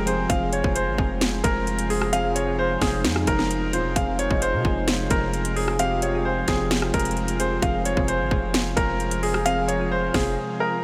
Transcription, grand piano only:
0.07 0.27 C5 medium
0.29 0.50 F5 medium
0.53 0.73 C#5 medium
0.75 1.19 C5 medium
1.44 1.87 A#4 medium
1.90 2.10 G#4 medium
2.13 2.33 F5 loud
2.35 2.55 C#5 medium
2.59 2.79 C5 medium
2.82 3.02 G#4 medium
3.27 3.71 A#4 medium
3.73 3.93 C5 medium
3.96 4.16 F5 medium
4.19 4.39 C#5 medium
4.42 4.85 C5 medium
5.11 5.54 A#4 medium
5.56 5.76 G#4 medium
5.80 5.99 F5 loud
6.02 6.22 C#5 medium
6.25 6.45 C5 medium
6.48 6.68 G#4 medium
6.94 7.37 A#4 medium
7.40 7.60 C5 medium
7.62 7.82 F5 medium
7.85 8.05 C#5 medium
8.08 8.51 C5 medium
8.77 9.20 A#4 medium
9.23 9.43 G#4 medium
9.46 9.66 F5 loud
9.68 9.88 C#5 medium
9.91 10.11 C5 medium
10.14 10.34 G#4 medium
10.60 10.84 A#4 medium

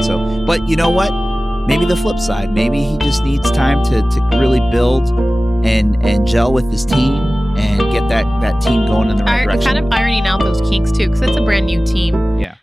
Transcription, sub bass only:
0.00 0.57 D1 loud
0.61 2.09 E1 medium
2.13 2.96 D1 medium
3.00 3.41 A1 medium
3.44 4.70 A#1 loud
4.74 6.44 A#1 medium
6.48 6.89 F1 medium
6.91 7.58 G1 medium
7.56 9.05 A1 medium
9.09 9.92 G1 medium
9.96 10.36 G1 medium
10.39 11.66 A1 medium
11.70 12.44 A1 medium

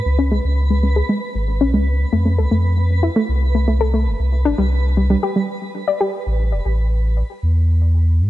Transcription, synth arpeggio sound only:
0.19 0.29 C#4 loud
0.32 0.38 G#3 loud
0.70 0.81 G#3 medium
0.83 0.90 G#3 medium
0.96 1.08 G#4 medium
1.09 1.20 G#3 medium
1.61 1.72 C#4 loud
1.74 1.80 G#3 loud
2.13 2.24 A3 medium
2.25 2.32 A3 medium
2.38 2.51 A4 medium
2.51 2.62 A3 medium
3.03 3.14 E4 loud
3.16 3.23 A3 loud
3.55 3.66 A3 medium
3.68 3.74 A3 medium
3.81 3.93 A4 medium
3.94 4.05 A3 medium
4.45 4.56 D4 loud
4.58 4.65 G3 loud
4.97 5.08 G3 medium
5.10 5.17 G3 medium
5.23 5.35 G4 medium
5.36 5.47 G3 medium
5.88 5.99 D5 medium
6.01 6.11 G4 medium

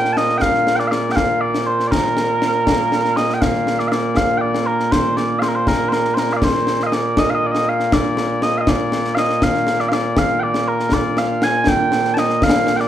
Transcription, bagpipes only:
0.00 12.87 A#2 medium
0.00 12.87 A#3 medium
0.00 0.13 G5 loud
0.13 0.17 A5 medium
0.17 0.38 D#5 medium
0.38 0.76 F5 loud
0.38 0.42 G5 loud
0.76 0.88 D5 medium
0.76 0.79 G5 medium
0.88 1.12 D5 medium
0.88 0.91 F5 medium
1.12 1.16 G5 loud
1.16 1.41 F5 loud
1.41 1.66 D5 medium
1.66 1.87 C5 medium
1.87 1.91 D5 medium
1.91 3.17 A#4 medium
3.17 3.34 D#5 medium
3.34 3.41 G5 medium
3.41 3.80 F5 medium
3.80 3.88 D5 medium
3.88 3.92 F5 medium
3.92 4.17 D5 medium
4.17 4.38 F5 loud
4.38 4.67 D5 medium
4.38 4.41 G5 medium
4.67 4.92 A#4 medium
4.92 5.17 C5 medium
5.17 5.39 D5 medium
5.39 5.48 C5 medium
5.39 5.42 F5 medium
5.48 5.56 A#4 medium
5.56 5.68 C5 medium
5.68 5.89 A#4 medium
5.89 5.93 C5 medium
5.93 6.14 A#4 medium
6.14 6.19 C5 medium
6.19 6.33 A#4 medium
6.33 6.44 D5 medium
6.33 6.37 F5 medium
6.44 6.83 C5 medium
6.83 6.94 D#5 medium
6.83 6.87 F5 medium
6.94 7.19 D5 medium
7.19 7.30 D#5 loud
7.30 7.35 F5 medium
7.35 7.47 D#5 loud
7.47 7.52 D5 medium
7.52 7.69 D#5 loud
7.69 7.93 F5 medium
7.93 8.43 D5 loud
8.43 8.58 D#5 medium
8.58 8.69 D#5 medium
8.58 8.61 F5 medium
8.69 9.15 D5 loud
9.15 9.43 D#5 medium
9.15 9.18 F5 medium
9.43 9.80 F5 loud
9.80 9.89 D5 medium
9.89 9.93 F5 medium
9.93 10.18 D5 medium
10.18 10.40 F5 loud
10.40 10.68 D5 loud
10.40 10.43 G5 loud
10.68 10.93 A#4 medium
10.93 11.18 D5 loud
11.18 11.43 F5 medium
11.43 11.68 G#5 medium
11.68 12.14 G5 loud
12.14 12.18 A5 medium
12.18 12.44 D#5 medium
12.44 12.76 F5 loud
12.76 12.81 G5 medium
12.81 12.87 D5 medium

